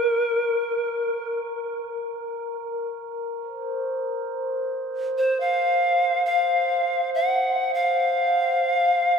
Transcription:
Already playing: pan flute A#4, glass harmonica A#4
3.40 glass harmonica C5
5.18 pan flute C5
5.40 pan flute F5
6.25 pan flute F5
7.15 pan flute F#5
7.74 pan flute F5

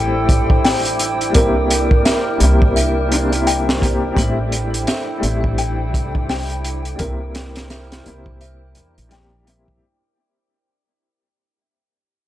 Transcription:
Already playing: upright bass A1, upright piano G3 A3 C4 E4, synth texture D4 D5, ambient pad E4 A4 C5 G5, music box G5
0.29 kick, closed hi-hat
0.50 kick
0.65 music box G5, snare, open hi-hat
0.85 closed hi-hat
0.99 closed hi-hat
1.21 closed hi-hat
1.30 upright piano G3 A#3
1.34 upright bass C2, upright piano C4, ambient pad A#4, music box A#4, kick, closed hi-hat
1.40 upright piano E4
1.70 closed hi-hat
1.91 kick
2.05 music box E5, snare, closed hi-hat
2.38 upright bass C2, upright piano G3 A#3 C4, closed hi-hat
2.43 upright piano E4
2.62 kick
2.76 music box E5, closed hi-hat
3.09 upright piano G3 A#3 C4, closed hi-hat
3.14 upright piano D4
3.30 upright piano G3 A#3 C4, closed hi-hat
3.35 upright piano E4
3.47 music box G5, closed hi-hat
3.69 snare
3.79 upright piano G3 A#3 C4, kick, closed hi-hat
3.84 upright piano G4
4.12 upright piano G3 A3
4.17 upright bass A1, upright piano C4, ambient pad E4 A4 C5 G5, music box G4, kick, closed hi-hat
4.22 upright piano E4
4.52 closed hi-hat
4.74 closed hi-hat
4.87 music box E5, snare, closed hi-hat
5.18 upright piano G3 A3
5.23 upright bass A1, upright piano C4, closed hi-hat
5.27 upright piano E4
5.44 kick
5.58 music box G5, closed hi-hat
5.94 upright bass C2, kick, closed hi-hat
6.15 kick
6.29 music box G5, snare, open hi-hat
6.50 closed hi-hat
6.64 closed hi-hat
6.85 closed hi-hat
6.95 upright piano G3 A#3, closed hi-hat
7.00 upright bass C2, upright piano C4, ambient pad E4 A#4 C5, music box A#4, kick
7.04 upright piano E4
7.35 snare, closed hi-hat
7.56 snare, closed hi-hat
7.70 music box E5, snare, closed hi-hat
7.92 snare, closed hi-hat
8.03 upright bass C2, upright piano G3 A#3 C4, closed hi-hat
8.08 upright piano E4
8.26 kick
8.41 music box E5, closed hi-hat
8.75 upright bass E2, closed hi-hat
8.98 upright bass A#1, closed hi-hat
9.09 upright piano G3 A#3 C4, music box G5, snare, closed hi-hat
9.14 upright piano G4
9.45 upright piano G3 A#3 C4, closed hi-hat
9.49 upright piano E4
9.68 kick

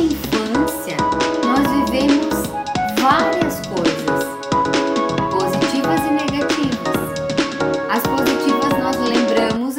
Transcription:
Already playing: analog synth bass C#2, analog synth pad C#5
0.10 open hi-hat
0.24 analog synth bass C#2, snare, closed hi-hat
0.33 snare
0.46 snare, closed hi-hat
0.54 analog synth bass C#2, synth stab D#4 E4 G#4 B4, open hi-hat
0.68 closed hi-hat
0.90 closed hi-hat
0.99 synth stab D#4 E4 G#4 B4, flute B5, kick, open hi-hat
1.12 analog synth bass C#2, synth stab D#4 E4 G#4 B4, closed hi-hat
1.21 snare
1.34 closed hi-hat
1.43 flute C#6, snare, open hi-hat
1.56 analog synth bass C#2, flute C#6, closed hi-hat
1.65 analog synth bass C#2, synth stab D#4 E4 G#4 C#5, flute B5, kick
1.78 flute B5
1.87 open hi-hat
2.00 analog synth bass C#2, snare, closed hi-hat
2.09 snare
2.23 snare, closed hi-hat
2.31 analog synth bass C#2, synth stab D#4 E4 G#4 B4, open hi-hat
2.44 kick, closed hi-hat
2.53 flute G#5
2.66 flute G#5, closed hi-hat
2.75 flute F#5, kick, open hi-hat
2.89 closed hi-hat
2.97 snare
3.10 flute E5, kick, closed hi-hat
3.19 synth stab D#4 E4 G#4 B4, snare, open hi-hat
3.33 closed hi-hat
3.41 analog synth bass F#1, synth stab C#4 E4 G#4 B4, kick
3.64 open hi-hat
3.77 analog synth bass F#1, snare, closed hi-hat
3.86 snare
3.99 snare, closed hi-hat
4.08 analog synth bass F#1, synth stab C#4 E4 G#4 B4, open hi-hat
4.21 closed hi-hat
4.43 closed hi-hat
4.52 synth stab C#4 E4 G#4 B4, flute B5, kick, open hi-hat
4.65 analog synth bass F#1, synth stab C#4 E4 G#4 B4, closed hi-hat
4.74 snare
4.87 closed hi-hat
4.96 flute C#6, snare, open hi-hat
5.09 analog synth bass F#1, flute C#6, closed hi-hat
5.18 analog synth bass F#1, synth stab C#4 E4 G#4 C#5, flute B5, kick
5.31 flute B5, closed hi-hat
5.40 flute G#5, open hi-hat
5.53 analog synth bass F#1, flute G#5, snare, closed hi-hat
5.62 snare
5.75 snare, closed hi-hat
5.84 analog synth bass F#1, synth stab C#4 E4 G#4 B4, flute G#5, open hi-hat
5.97 kick, closed hi-hat
6.19 closed hi-hat
6.28 kick, open hi-hat
6.41 synth stab C#4 E4 G#4 B4, closed hi-hat
6.50 snare
6.63 analog synth bass E1, kick, closed hi-hat
6.72 snare, open hi-hat
6.85 synth stab C#4 D#4 F#4 D#5, closed hi-hat
6.94 analog synth bass D#1, synth stab C#4 D#4 F#4 A#4, kick
7.16 open hi-hat
7.30 analog synth bass D#1, snare, closed hi-hat
7.38 snare
7.52 snare, closed hi-hat
7.60 analog synth bass D#1, synth stab C#4 D#4 F#4 A#4, open hi-hat
7.74 closed hi-hat
7.96 closed hi-hat
8.05 synth stab C#4 D#4 F#4 A#4, flute A#5, kick, open hi-hat
8.18 analog synth bass D#1, synth stab C#4 D#4 F#4 A#4, closed hi-hat
8.27 snare
8.40 closed hi-hat
8.49 flute C#6, snare, open hi-hat
8.62 analog synth bass D#1, flute C#6, closed hi-hat
8.71 analog synth bass D#1, synth stab C#4 D#4 F#4 C#5, flute A#5, kick
8.84 flute A#5
8.93 open hi-hat
9.06 analog synth bass D#1, snare, closed hi-hat
9.15 snare
9.28 snare, closed hi-hat
9.37 analog synth bass D#1, synth stab C#4 D#4 F#4 A#4, open hi-hat
9.50 kick, closed hi-hat

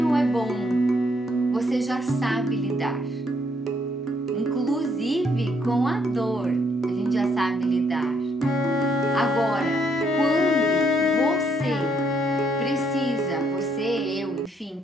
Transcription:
Already playing: kalimba B2 F#4, cello B3
0.10 kalimba B3
0.50 kalimba F#4
0.71 kalimba B3
0.89 kalimba F#4
1.28 kalimba B3
1.68 kalimba F#4
2.08 kalimba C#3 C#4
2.30 kalimba E4
2.47 kalimba C#4
2.70 kalimba G#4
3.27 kalimba C#4
3.67 kalimba G#4
4.07 kalimba C#4
4.28 kalimba G#4
4.46 kalimba C#4
4.67 kalimba D#4
4.85 kalimba C#4
5.25 kalimba B2
5.47 kalimba F#4
5.65 kalimba B3
6.05 kalimba F#4
6.44 kalimba B3
6.84 kalimba F#4
7.06 kalimba B3
7.24 kalimba F#4
7.63 kalimba B3
8.03 kalimba F#4
8.41 kalimba C#3 C#4, cello C#4
8.64 kalimba E4
8.82 kalimba C#4
9.03 kalimba G#4
9.61 kalimba C#4, cello E4
10.01 cello D#4, kalimba G#4
10.40 kalimba C#4
10.62 kalimba G#4
10.81 kalimba C#4
11.02 kalimba D#4
11.19 kalimba C#4
11.60 kalimba C#3, cello C#4
11.81 kalimba G#4
11.99 kalimba C#4
12.39 kalimba G#4
12.79 kalimba C#4
13.19 kalimba G#4
13.41 kalimba C#4
13.58 kalimba G#4
13.98 kalimba C#4
14.38 kalimba G#4

